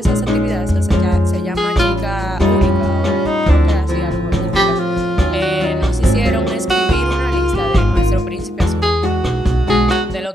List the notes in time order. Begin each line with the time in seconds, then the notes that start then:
0.05 A#1 A#2 G#3 C#4 D#4, kick, closed hi-hat
0.26 G#3 C#4 D#4, cross-stick, closed hi-hat
0.47 closed hi-hat
0.69 F2, kick, closed hi-hat
0.90 F2 F3 G#3 C#4 D#4, kick, cross-stick, closed hi-hat
1.12 F2, closed hi-hat
1.33 closed hi-hat
1.54 G#4, kick, closed hi-hat
1.76 A1 A2 G3 C#4 F4, kick, cross-stick, closed hi-hat
1.97 closed hi-hat
2.18 closed hi-hat
2.40 F2 G3 C#4 D#4 F4, kick, cross-stick, closed hi-hat
2.61 F2 A2 C#4, kick, closed hi-hat
2.83 F2, closed hi-hat
3.04 G3 C#4 F4, cross-stick, closed hi-hat
3.25 D#4, kick, closed hi-hat
3.46 D2 D3 F3 C4 D4 E4, kick, closed hi-hat
3.68 cross-stick, closed hi-hat
3.89 F3 C4 E4, closed hi-hat
4.11 A1, kick, closed hi-hat
4.32 A1 A2, kick, cross-stick, closed hi-hat
4.53 A1 F3 C4 G4, closed hi-hat
4.75 closed hi-hat
4.79 F4
4.97 kick, closed hi-hat
5.18 D#2 D#3 F#3 C#4 F4, kick, cross-stick, closed hi-hat
5.39 F#4, closed hi-hat
5.60 F#3 C#4 F4, closed hi-hat
5.65 D#4
5.82 A#1, kick, cross-stick, closed hi-hat
6.03 G#1 G#2 F#3 C4 F4, kick, closed hi-hat
6.25 D#2 F#3 C4 F4, closed hi-hat
6.46 cross-stick, closed hi-hat
6.68 F#4, kick, closed hi-hat
6.89 C#2 C#3 A#3 D#4 F4, kick, closed hi-hat
6.93 F4
7.10 cross-stick, closed hi-hat
7.32 A#3 D#4 F4, closed hi-hat
7.53 G#1 G4, kick, closed hi-hat
7.74 G#1 G#2 F4, kick, cross-stick, closed hi-hat
7.95 G#1 A#3 D#4 F4, closed hi-hat
8.17 closed hi-hat
8.39 kick, closed hi-hat
8.60 E2 E3 G#3 D4 F#4, kick, cross-stick, closed hi-hat
8.81 G#4, closed hi-hat
9.02 G#3 D4 F#4, closed hi-hat
9.24 B1, kick, cross-stick, closed hi-hat
9.45 B1 B2, kick, closed hi-hat
9.67 B1 G#3 D4 F#4 G#4, closed hi-hat
9.88 F#4, cross-stick, closed hi-hat
10.10 kick, closed hi-hat